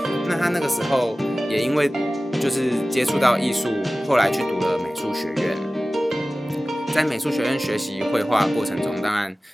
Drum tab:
SH |xx-xxxxxxx-xxxxx|xx-xxx-xxx-xxx-x|xxxxxx-xxx-xxx-x|
SD |---oo-------o---|----o-------o---|----o-------o---|
BD |o-o---o-o-------|o-----o-o-------|o-o-----o-----o-|